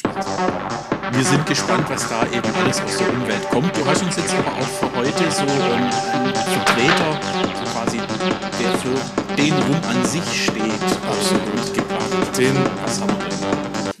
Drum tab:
HH |--o---o---o---o-|--o---o---o---o-|--o---o---o---o-|--o---o---o---o-|
CP |----------------|----------------|----------------|-------------x-x|
BD |o---o---o---o---|o---o-o-o---o---|o---o---o---o---|----------------|

HH |xxoxxxoxxxoxxxox|xxoxxxoxxxoxxxox|xxoxxxoxxxoxxxox|xxoxxxoxxxoxxxox|
CP |----------------|----------------|----------------|----------------|
BD |o---o---o---o---|o---o-o-o---o---|o---o---o---o---|o---o-o-o---o---|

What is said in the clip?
Spaß. Wir sind gespannt, was da eben alles aus der Rumwelt kommt. Du hast uns jetzt aber auch für heute so ähm, einen Vertreter, so quasi der für den Rum an sich steht, ähm, Absolut. mitgebracht. Den- was haben wir denn da?